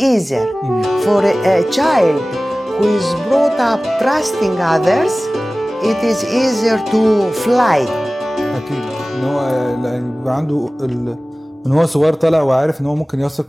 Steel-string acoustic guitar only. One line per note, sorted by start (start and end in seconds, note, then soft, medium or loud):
0.83 1.01 D2 medium
0.83 1.01 A2 medium
0.83 1.01 D3 medium
0.83 1.01 A3 medium
0.83 1.00 D4 medium
0.83 1.00 F#4 medium
1.01 1.16 D3 soft
1.01 1.16 A3 soft
1.01 1.17 D4 soft
1.01 1.17 F#4 medium
1.17 1.32 D3 soft
1.17 1.32 A3 soft
1.17 1.32 D4 soft
1.17 1.32 F#4 medium
1.33 1.52 D2 soft
1.33 1.51 A2 soft
1.33 1.49 D3 soft
1.33 1.50 A3 medium
1.33 1.51 D4 soft
1.33 1.51 F#4 soft
1.51 1.67 D3 soft
1.51 1.67 A3 soft
1.51 1.66 D4 soft
1.51 1.66 F#4 medium
1.67 1.83 D3 soft
1.67 1.83 A3 soft
1.67 1.83 D4 soft
1.67 1.83 F#4 soft
1.83 2.01 C3 medium
1.83 2.01 E3 medium
1.83 2.01 G3 medium
1.83 2.01 C4 medium
1.83 2.00 G4 medium
2.01 2.16 G3 soft
2.01 2.17 C4 medium
2.01 2.17 G4 soft
2.17 2.33 E3 soft
2.17 2.32 G3 soft
2.17 2.32 C4 medium
2.17 2.32 G4 soft
2.33 2.52 C3 soft
2.33 2.49 E3 soft
2.33 2.50 G3 soft
2.33 2.51 C4 medium
2.33 2.51 G4 medium
2.50 2.67 E3 soft
2.50 2.67 G3 soft
2.50 2.67 C4 soft
2.50 2.66 G4 soft
2.67 2.81 G3 soft
2.67 2.83 C4 soft
2.67 2.82 G4 soft
2.83 3.01 G3 medium
2.83 3.01 B3 medium
2.83 3.00 D4 medium
2.83 2.99 G4 medium
3.01 3.15 B3 soft
3.01 3.16 D4 soft
3.01 3.16 G4 soft
3.16 3.32 G3 soft
3.16 3.32 B3 medium
3.16 3.31 D4 medium
3.16 3.31 G4 medium
3.32 3.49 G3 soft
3.32 3.50 B3 soft
3.32 3.50 D4 soft
3.32 3.51 G4 medium
3.50 3.67 G3 soft
3.50 3.67 B3 soft
3.50 3.66 D4 soft
3.50 3.65 G4 medium
3.66 3.84 B3 soft
3.66 3.84 D4 soft
3.66 3.83 G4 soft
3.83 4.02 C3 medium
3.83 4.02 E3 medium
3.83 4.02 G3 medium
3.83 4.01 C4 medium
3.83 4.00 G4 medium
4.01 4.17 G3 soft
4.01 4.17 C4 soft
4.01 4.17 G4 soft
4.17 4.33 E3 soft
4.17 4.33 G3 soft
4.17 4.32 C4 medium
4.17 4.32 G4 medium
4.33 4.52 C3 soft
4.33 4.50 E3 soft
4.33 4.51 G3 medium
4.33 4.51 C4 soft
4.33 4.51 G4 medium
4.52 4.68 E3 soft
4.52 4.68 G3 soft
4.52 4.67 C4 soft
4.52 4.66 G4 medium
4.67 4.83 G3 soft
4.67 4.84 C4 soft
4.67 4.83 G4 soft
4.83 5.02 D2 medium
4.83 5.02 A2 medium
4.83 5.02 D3 medium
4.83 5.01 G3 medium
4.83 5.00 A3 medium
4.83 5.00 G4 medium
5.01 5.16 D3 soft
5.01 5.17 G3 soft
5.01 5.17 A3 soft
5.01 5.18 G4 soft
5.17 5.34 D3 soft
5.17 5.33 G3 medium
5.17 5.33 A3 medium
5.17 5.33 G4 medium
5.34 5.53 D2 soft
5.34 5.53 A2 medium
5.34 5.50 D3 soft
5.34 5.51 G3 soft
5.34 5.52 A3 soft
5.34 5.52 G4 medium
5.51 5.68 D3 soft
5.51 5.67 G3 soft
5.51 5.67 A3 soft
5.51 5.66 G4 soft
5.67 5.84 D3 soft
5.67 5.83 G3 soft
5.67 5.83 A3 soft
5.67 5.84 G4 soft
5.84 6.03 G3 medium
5.84 6.03 A3 medium
5.84 6.02 D4 medium
5.84 6.01 G4 medium
6.02 6.18 A3 soft
6.02 6.19 D4 soft
6.02 6.19 G4 soft
6.18 6.34 G3 soft
6.18 6.34 A3 soft
6.18 6.34 D4 medium
6.18 6.33 G4 medium
6.34 6.51 G3 soft
6.34 6.52 A3 soft
6.34 6.52 D4 medium
6.34 6.53 G4 soft
6.52 6.69 G3 soft
6.52 6.69 A3 soft
6.52 6.69 D4 soft
6.52 6.68 G4 soft
6.69 6.86 A3 soft
6.69 6.85 D4 soft
6.69 6.86 G4 soft
6.86 7.04 C3 medium
6.86 7.04 E3 medium
6.86 7.04 G3 medium
6.86 7.04 D4 medium
6.86 7.03 G4 medium
7.04 7.19 G3 soft
7.04 7.20 D4 soft
7.04 7.20 G4 soft
7.20 7.36 E3 soft
7.20 7.35 G3 medium
7.20 7.35 D4 medium
7.20 7.35 G4 soft
7.36 7.55 C3 soft
7.36 7.53 E3 medium
7.36 7.53 G3 medium
7.36 7.54 D4 soft
7.36 7.54 G4 medium
7.54 7.70 E3 soft
7.54 7.70 G3 soft
7.54 7.70 D4 soft
7.54 7.69 G4 soft
7.70 7.87 G3 soft
7.70 7.86 D4 soft
7.70 7.86 G4 soft
7.86 8.04 D2 medium
7.86 8.04 A2 medium
7.86 8.05 D3 medium
7.86 8.04 A3 medium
7.86 8.04 D4 medium
7.86 8.03 F#4 medium
8.04 8.19 D3 soft
8.04 8.20 A3 soft
8.04 8.20 D4 soft
8.04 8.20 F#4 soft
8.20 8.37 D3 soft
8.20 8.36 A3 soft
8.20 8.36 D4 soft
8.20 8.36 F#4 medium
8.37 8.55 D2 soft
8.37 8.55 A2 soft
8.37 8.53 D3 soft
8.37 8.54 A3 medium
8.37 8.54 D4 medium
8.37 8.55 F#4 medium
8.54 8.71 D3 soft
8.54 8.71 A3 soft
8.54 8.70 D4 soft
8.54 8.70 F#4 medium
8.71 8.88 D3 soft
8.71 8.88 A3 soft
8.71 8.87 D4 soft
8.71 8.87 F#4 soft
8.83 12.36 D2 medium
8.87 12.38 A2 medium
8.87 12.40 D3 medium
8.93 12.43 A3 medium
8.93 12.46 D4 medium
8.99 12.49 F#4 medium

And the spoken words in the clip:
easier for a, a child who is brought up trusting others. It is easier to fly. اكيد ان هو يعني يبقى عنده ال... من هو صغير طالع وعارف ان هو ممكن يثق